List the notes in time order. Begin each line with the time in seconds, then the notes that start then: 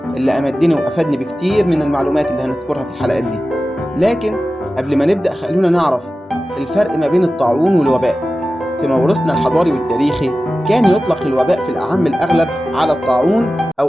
0.04 E2
0.28 D4
0.53 G4
0.77 D5
1.03 B4
1.27 D4
1.50 D2
1.75 D4
1.99 F#4
2.24 D5
2.48 B4
2.74 D4
3.00 C2
3.25 E4
3.50 A4 C5
3.77 D2
4.04 E4
4.32 F#4 C5
4.61 G2
4.89 D4
5.18 G4
5.46 D5
5.74 B4
6.03 D4
6.30 E2 G5
6.49 B4
6.69 E4
6.89 G5
7.08 B4
7.27 E4
7.46 B2
7.66 G5
7.86 E2 A5
8.03 C5
8.22 E4
8.42 A5
8.60 C5
8.79 E4
8.96 E3
9.16 A5
9.34 D#2 A5
9.51 B4
9.70 F#4
9.90 A5
10.09 B4
10.27 F#4
10.46 D#3
10.65 A5
10.84 E2 G5
11.02 B4
11.21 G4
11.39 G5
11.58 B4
11.76 G4
11.94 B2
12.13 G5
12.30 E2 G5
12.48 C5
12.66 G4
12.84 G5
13.03 C5
13.22 G4
13.41 E3
13.59 G5